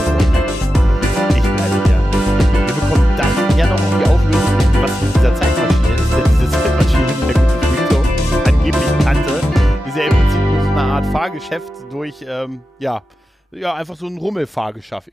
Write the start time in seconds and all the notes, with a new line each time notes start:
Already playing: F3 D4 C5 E5 E6
0.06 D2 F3, closed hi-hat
0.19 D4, muted clean electric guitar stroke, kick, snare, closed hi-hat
0.33 F3 D4 E4 F4 C5, closed hi-hat
0.48 G1 D4, open hi-hat
0.61 G1 C4, muted clean electric guitar stroke, closed hi-hat
0.74 F3 G3 D4 F4 B4 G5 F6, kick, closed hi-hat, ride
0.89 G3
1.02 G1 B3 D4 F4 G4 B4, open hi-hat, ride
1.16 F3 G3 D4 F4 D5, closed hi-hat
1.30 G3, kick, snare, closed hi-hat, ride
1.43 G2 B3 D4 F4 G4 B4, closed hi-hat
1.58 F3, open hi-hat, ride
1.71 G3 D4 F4 B4, muted clean electric guitar stroke, closed hi-hat
1.85 G1 B3, kick, closed hi-hat, ride
1.99 F3
2.12 G3 D4 F4 B4, open hi-hat, ride
2.26 G1 B3, closed hi-hat
2.39 F3, muted clean electric guitar stroke, kick, snare, closed hi-hat, ride
2.53 G3 D4 F4 G4 A4 B4, closed hi-hat
2.67 B3, open hi-hat, ride
2.81 G1 D4, muted clean electric guitar stroke
2.95 F3 G3 D4 F4 B4, kick, closed hi-hat, ride
3.09 G3
3.22 G1 B3 D4 F4 G4 B4, open hi-hat, ride
3.37 F3 G3 D4 F4 D5, closed hi-hat
3.49 G3, kick, snare, closed hi-hat, ride
3.63 G2 B3 D4 F4 G4 D5, closed hi-hat
3.77 F3, open hi-hat, ride
3.91 G3 D4 F4 B4, muted clean electric guitar stroke, closed hi-hat
4.05 G1 B3, kick, closed hi-hat, ride
4.19 F3
4.33 G3 D4 F4 B4, open hi-hat, ride
4.47 G1 B3, closed hi-hat
4.59 F3, muted clean electric guitar stroke, kick, snare, closed hi-hat, ride
4.73 G3 D4 F4 G4 B4, closed hi-hat
4.87 G1 B3, open hi-hat, ride
5.01 G1 D4, muted clean electric guitar stroke
5.15 E3 F3 D4 E4 C5 E6, kick, closed hi-hat, ride
5.30 F3
5.42 D2 A3 D4 E4 F4 C5, open hi-hat, ride
5.55 E3 F3 D4 E4 D5, closed hi-hat
5.70 F3, kick, snare, closed hi-hat, ride
5.83 D1 A3 D4 E4 F4 C5, closed hi-hat
5.98 E3, open hi-hat, ride
6.11 F3 D4 E4 C5, muted clean electric guitar stroke, closed hi-hat
6.25 D2 A3, kick, closed hi-hat, ride
6.40 E3
6.52 F3 D4 C5 E5, open hi-hat, ride
6.66 D2 A3, closed hi-hat
6.79 E3, muted clean electric guitar stroke, kick, snare, closed hi-hat, ride
6.93 F3 D4 E4 F4 C5, closed hi-hat
7.08 A3, open hi-hat, ride
7.21 D2 C4, muted clean electric guitar stroke
7.35 E3 F3 D4 C5 E5 D6, kick, closed hi-hat, ride
7.49 F3, closed hi-hat
7.62 D2 A3 D4 E4 F4 C5, open hi-hat, ride
7.76 E3 F3 D4 E4 D5, closed hi-hat
7.90 F3, kick, snare, closed hi-hat, ride
8.04 D1 A3 D4 E4 F4 C5, closed hi-hat
8.18 E3, open hi-hat, ride
8.31 F3 D4 E4 C5, muted clean electric guitar stroke, closed hi-hat
8.45 D2 A3, kick, closed hi-hat, ride
8.60 E3
8.73 F3 D4 E4 C5 E5, open hi-hat, ride
8.87 D2 D4, closed hi-hat
9.00 D4, muted clean electric guitar stroke, kick, snare, closed hi-hat, ride
9.14 F3 D4 E4 F4 C5, closed hi-hat
9.28 D2 C4, open hi-hat, ride
9.41 D2 E3, muted clean electric guitar stroke, closed hi-hat
9.52 G1 G3 D4 F4 G4, kick, snare
9.56 F3 F4 G4 B4 F5 B5
10.07 G3 D4 F4 G4, kick
10.11 G1 F3 F4 B4, crash